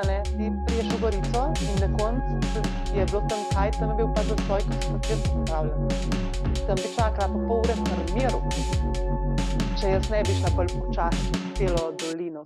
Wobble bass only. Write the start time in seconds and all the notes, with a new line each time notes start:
0.25 C#2
1.12 F#1
1.55 A1
1.77 F#1
2.21 F#1
2.86 F#1
3.51 G#1
4.38 F#1
5.03 F#1
5.25 F#1
5.68 F#1
6.34 F#1
7.21 C#2
8.08 F#1
8.51 A1
8.73 F#1
9.16 F#1
9.61 F1
9.81 F#1
10.25 F#2
10.68 F#1
11.55 F#1